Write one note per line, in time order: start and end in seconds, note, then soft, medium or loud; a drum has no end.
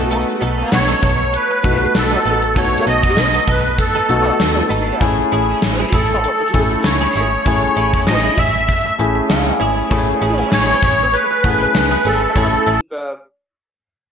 0.00 0.25 B1 medium
0.00 0.79 A3 medium
0.00 0.79 B3 medium
0.00 0.80 D#4 medium
0.00 0.80 F#4 medium
0.10 0.29 B3 medium
0.10 0.27 D#4 medium
0.10 0.26 A4 medium
0.10 closed hi-hat medium
0.27 muted clean electric guitar stroke soft
0.40 0.64 B1 medium
0.40 0.55 B3 medium
0.40 0.56 D#4 medium
0.40 0.56 A4 medium
0.40 closed hi-hat medium
0.57 0.70 B3 soft
0.57 0.70 D#4 medium
0.57 0.70 A4 medium
0.71 0.95 B1 loud
0.71 1.36 C#5 medium
0.71 muted clean electric guitar stroke soft
0.71 snare loud
0.71 closed hi-hat medium
0.88 1.00 B3 medium
0.88 1.00 D#4 medium
0.88 1.00 A4 medium
1.01 1.37 B1 loud
1.01 1.20 B3 medium
1.01 1.18 D#4 medium
1.01 1.18 A4 medium
1.01 kick medium
1.01 closed hi-hat medium
1.19 muted clean electric guitar stroke soft
1.32 1.98 B4 medium
1.32 muted clean electric guitar stroke soft
1.32 closed hi-hat medium
1.50 muted clean electric guitar stroke soft
1.63 1.86 B1 loud
1.63 2.32 A3 medium
1.63 2.32 B3 medium
1.63 2.32 D#4 medium
1.63 2.32 F#4 medium
1.63 kick medium
1.63 closed hi-hat medium
1.81 muted clean electric guitar stroke soft
1.95 2.17 B1 medium
1.95 2.59 A4 medium
1.95 muted clean electric guitar stroke soft
1.95 snare loud
1.95 closed hi-hat medium
2.11 2.24 B3 medium
2.11 2.23 D#4 medium
2.11 2.23 A4 medium
2.25 2.58 A1 medium
2.25 2.43 B3 medium
2.25 2.42 D#4 medium
2.25 2.41 A4 medium
2.25 closed hi-hat medium
2.42 muted clean electric guitar stroke soft
2.42 closed hi-hat medium
2.55 2.78 B1 loud
2.55 3.46 A3 medium
2.55 3.46 B3 medium
2.55 2.74 B3 medium
2.55 3.46 D#4 medium
2.55 2.73 D#4 medium
2.55 3.46 F#4 medium
2.55 2.72 A4 medium
2.55 2.85 C#5 medium
2.55 kick loud
2.55 closed hi-hat medium
2.73 muted clean electric guitar stroke soft
2.87 3.09 B1 medium
2.87 3.01 B3 medium
2.87 3.01 D#4 medium
2.87 3.02 A4 medium
2.87 3.51 D#5 loud
2.87 closed hi-hat medium
3.03 3.16 B3 medium
3.03 3.15 D#4 medium
3.03 3.15 A4 medium
3.03 kick medium
3.17 3.40 B1 loud
3.17 muted clean electric guitar stroke soft
3.17 snare loud
3.17 closed hi-hat medium
3.33 3.46 B3 soft
3.33 3.46 D#4 soft
3.33 3.45 A4 medium
3.47 3.82 B1 loud
3.47 3.65 B3 medium
3.47 3.64 D#4 medium
3.47 3.63 A4 medium
3.47 3.77 B4 medium
3.47 kick medium
3.47 closed hi-hat medium
3.64 muted clean electric guitar stroke soft
3.78 4.67 A4 medium
3.78 muted clean electric guitar stroke soft
3.78 kick medium
3.78 closed hi-hat medium
3.95 4.07 B3 medium
3.95 4.08 D#4 medium
3.95 4.08 A4 medium
4.08 4.32 B1 medium
4.08 4.77 A3 medium
4.08 4.23 B3 medium
4.08 4.77 B3 medium
4.08 4.23 D#4 medium
4.08 4.77 D#4 medium
4.08 4.77 F#4 medium
4.08 4.24 A4 medium
4.08 closed hi-hat medium
4.26 muted clean electric guitar stroke medium
4.39 4.62 D#2 medium
4.39 muted clean electric guitar stroke soft
4.39 snare medium
4.39 closed hi-hat medium
4.56 muted clean electric guitar stroke soft
4.69 4.93 G#1 medium
4.69 4.86 B3 medium
4.69 4.86 D#4 medium
4.69 4.85 A4 medium
4.69 closed hi-hat medium
4.86 4.99 B3 soft
4.86 4.99 D#4 soft
4.86 4.98 A4 medium
5.00 5.23 A1 medium
5.00 5.90 A3 medium
5.00 5.18 C#4 medium
5.00 5.91 C#4 medium
5.00 5.17 E4 medium
5.00 5.91 E4 medium
5.00 5.91 G#4 medium
5.00 5.16 G#4 medium
5.00 kick loud
5.00 closed hi-hat medium
5.17 muted clean electric guitar stroke soft
5.32 5.54 A1 loud
5.32 5.46 C#4 medium
5.32 5.46 E4 medium
5.32 5.46 G#4 medium
5.32 closed hi-hat medium
5.49 5.61 C#4 soft
5.49 5.61 E4 medium
5.49 5.60 G#4 medium
5.62 5.85 A1 loud
5.62 muted clean electric guitar stroke soft
5.62 snare loud
5.62 closed hi-hat medium
5.79 5.91 C#4 soft
5.79 5.91 E4 medium
5.79 5.91 G#4 medium
5.93 6.27 A1 loud
5.93 6.11 C#4 medium
5.93 6.10 E4 medium
5.93 6.09 G#4 medium
5.93 6.81 A4 medium
5.93 kick medium
5.93 closed hi-hat medium
6.10 muted clean electric guitar stroke soft
6.23 muted clean electric guitar stroke soft
6.23 closed hi-hat medium
6.41 muted clean electric guitar stroke soft
6.53 6.76 A1 loud
6.53 7.22 A3 medium
6.53 7.22 C#4 medium
6.53 7.22 E4 medium
6.53 7.22 G#5 medium
6.53 kick medium
6.53 closed hi-hat medium
6.71 muted clean electric guitar stroke medium
6.84 7.07 C#2 medium
6.84 7.45 C#5 medium
6.84 muted clean electric guitar stroke soft
6.84 snare loud
6.84 closed hi-hat medium
7.01 7.13 C#4 soft
7.01 7.13 E4 medium
7.01 7.13 G#4 medium
7.01 closed hi-hat medium
7.15 7.38 G#1 medium
7.15 7.33 C#4 medium
7.15 7.32 E4 medium
7.15 7.31 G#4 medium
7.15 closed hi-hat medium
7.32 muted clean electric guitar stroke soft
7.45 7.68 A1 loud
7.45 8.36 A3 medium
7.45 7.63 C#4 medium
7.45 8.36 C#4 medium
7.45 7.62 E4 medium
7.45 8.36 E4 medium
7.45 7.61 G#4 medium
7.45 8.36 G#4 medium
7.45 8.03 C#5 medium
7.45 kick loud
7.45 closed hi-hat medium
7.62 muted clean electric guitar stroke soft
7.76 7.99 A1 medium
7.76 7.90 C#4 medium
7.76 7.91 E4 medium
7.76 7.91 G#4 medium
7.76 closed hi-hat medium
7.93 8.05 C#4 medium
7.93 8.05 E4 medium
7.93 8.05 G#4 medium
7.93 kick medium
8.06 8.30 A1 loud
8.06 8.39 D#5 medium
8.06 muted clean electric guitar stroke soft
8.06 snare loud
8.06 closed hi-hat medium
8.23 8.36 C#4 soft
8.23 8.36 E4 medium
8.23 8.35 G#4 medium
8.37 8.72 A1 loud
8.37 8.55 C#4 medium
8.37 8.54 E4 medium
8.37 8.53 G#4 medium
8.37 8.95 E5 loud
8.37 kick medium
8.37 closed hi-hat medium
8.54 muted clean electric guitar stroke soft
8.68 muted clean electric guitar stroke soft
8.68 kick medium
8.68 closed hi-hat medium
8.85 muted clean electric guitar stroke soft
8.98 9.21 A1 loud
8.98 9.67 A3 medium
8.98 9.67 C#4 medium
8.98 9.67 E4 medium
8.98 9.67 G#4 medium
8.98 closed hi-hat medium
9.15 muted clean electric guitar stroke soft
9.29 9.52 C#2 medium
9.29 muted clean electric guitar stroke soft
9.29 snare loud
9.29 closed hi-hat medium
9.46 muted clean electric guitar stroke soft
9.60 9.83 G#1 medium
9.60 9.77 C#4 medium
9.60 9.76 E4 medium
9.60 9.75 G#4 medium
9.60 closed hi-hat medium
9.76 9.89 C#4 soft
9.76 9.89 E4 soft
9.76 9.88 G#4 soft
9.91 10.13 A1 loud
9.91 10.81 A3 medium
9.91 10.81 C#4 medium
9.91 10.09 C#4 medium
9.91 10.81 E4 medium
9.91 10.07 E4 medium
9.91 10.81 G#4 medium
9.91 10.06 G#4 medium
9.91 kick loud
9.91 closed hi-hat medium
10.08 muted clean electric guitar stroke soft
10.21 10.44 A1 medium
10.21 10.35 C#4 medium
10.21 10.36 E4 medium
10.21 10.36 G#4 medium
10.21 closed hi-hat medium
10.38 10.50 C#4 soft
10.38 10.50 E4 medium
10.38 10.50 G#4 medium
10.52 10.74 A1 loud
10.52 11.15 C#5 loud
10.52 muted clean electric guitar stroke soft
10.52 snare loud
10.52 closed hi-hat medium
10.69 10.81 C#4 soft
10.69 10.81 E4 medium
10.69 10.80 G#4 medium
10.82 11.17 A1 loud
10.82 11.00 C#4 medium
10.82 11.00 E4 medium
10.82 10.98 G#4 medium
10.82 kick medium
10.82 closed hi-hat medium
10.99 muted clean electric guitar stroke soft
11.13 12.08 B4 medium
11.13 muted clean electric guitar stroke soft
11.13 closed hi-hat medium
11.31 muted clean electric guitar stroke soft
11.44 11.66 A1 loud
11.44 12.12 A3 medium
11.44 12.12 C#4 medium
11.44 12.12 E4 medium
11.44 12.12 G#4 medium
11.44 kick medium
11.44 closed hi-hat medium
11.61 muted clean electric guitar stroke soft
11.75 11.97 C#2 medium
11.75 muted clean electric guitar stroke soft
11.75 snare loud
11.75 closed hi-hat medium
11.91 12.03 C#4 soft
11.91 12.03 E4 medium
11.91 12.03 G#4 medium
11.91 closed hi-hat medium
12.05 12.27 G#1 medium
12.05 12.23 C#4 medium
12.05 12.22 E4 medium
12.05 12.21 G#4 medium
12.05 12.81 A4 medium
12.05 closed hi-hat medium
12.22 muted clean electric guitar stroke soft
12.35 12.58 A1 loud
12.35 12.81 A3 medium
12.35 12.81 C#4 medium
12.35 12.54 C#4 medium
12.35 12.81 E4 medium
12.35 12.53 E4 medium
12.35 12.52 G#4 medium
12.35 12.81 G#5 medium
12.35 kick loud
12.35 closed hi-hat medium
12.53 muted clean electric guitar stroke soft
12.67 12.81 A1 loud
12.67 12.81 C#4 medium
12.67 12.81 E4 medium
12.67 12.81 G#4 medium
12.67 closed hi-hat medium